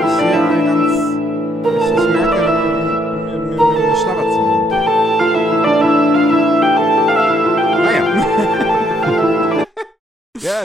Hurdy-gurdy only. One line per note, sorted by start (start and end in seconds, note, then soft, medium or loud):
0.02 0.19 E5 medium
0.19 0.34 D5 medium
0.33 0.50 E5 medium
0.50 0.96 E5 medium
1.65 1.81 A#5 medium
1.81 1.97 A5 medium
1.97 2.14 F5 medium
2.14 2.32 E5 medium
2.32 2.47 D5 medium
2.47 2.91 E5 medium
3.59 3.76 A#5 medium
3.76 3.92 A5 medium
3.92 4.51 A5 medium
4.72 4.86 G5 medium
4.86 5.19 A5 loud
5.19 5.35 F5 medium
5.34 5.65 E5 medium
5.64 5.81 D5 medium
5.81 6.14 E5 medium
6.14 6.31 F5 medium
6.30 6.63 E5 medium
6.62 6.77 G5 medium
6.77 7.08 A5 medium
7.08 7.16 F5 medium
7.16 7.27 E5 medium
7.16 7.27 F5 medium
7.27 7.60 E5 medium
7.58 7.75 G5 medium
7.73 8.06 F5 medium
8.06 8.24 G5 medium
8.22 8.54 A5 medium
8.53 8.71 G5 medium
8.69 9.03 A5 medium
9.02 9.20 F5 medium
9.18 9.51 E5 medium
9.51 9.65 D5 medium